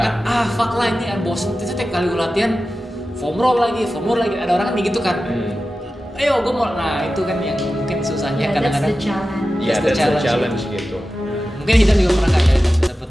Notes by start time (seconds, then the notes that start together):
Already playing: B3 F#4 G#4 D#5
2.89 B3 F#4 G#4 D#5
5.84 G#3 C#4 E4 G#4 E5
8.78 G#3 C#4 E4 G#4 E5
10.99 swell
11.73 G#1, kick, open hi-hat, crash
11.82 snare
11.91 kick, open hi-hat
12.09 snare, open hi-hat
12.19 snare
12.28 D#2, snare, open hi-hat
12.37 snare
12.46 kick, open hi-hat
12.55 snare
12.65 snare, open hi-hat
12.74 closed hi-hat
12.83 snare, open hi-hat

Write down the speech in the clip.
Iya. kan, ah fuck lah ini bosen. Terus tiap kali gue latihan, foam roll lagi, foam roll lagi. Ada orang kan gitu kan. Hmm. Ayo gue mau, nah itu kan yang mungkin susahnya Yeah, that's kadang-kadang. the challenge. Iya, That's the that's the challenge challenge gitu. Ya. Mungkin Hidam juga pernah kayak dapet dapet.